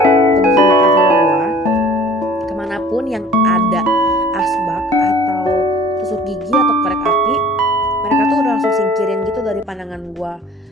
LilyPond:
\new Staff \with { instrumentName = "Handbells" } { \time 3/4 \key a \major \tempo 4 = 113 << { <a' e''>8. <b' gis''>16 <d'' b''>16 <e'' cis'''>16 <d'' b''>16 <cis'' a''>16 <b' gis''>4 | <cis'' a''>2 r4 | cis'''4 b''4 a''4 | fis''2~ fis''8 r8 |
d'''4 cis'''4 b''4 | a''2~ a''8 r8 | } \\ { <cis' e'>4 <d' fis' b'>4 e'4 | a4 <e' cis''>4 <e' cis''>4 | a4 <e' cis''>2 | d'4 <fis' d''>2 |
d'4 <gis' e''>2 | cis'4 <a' e''>2 | } >> }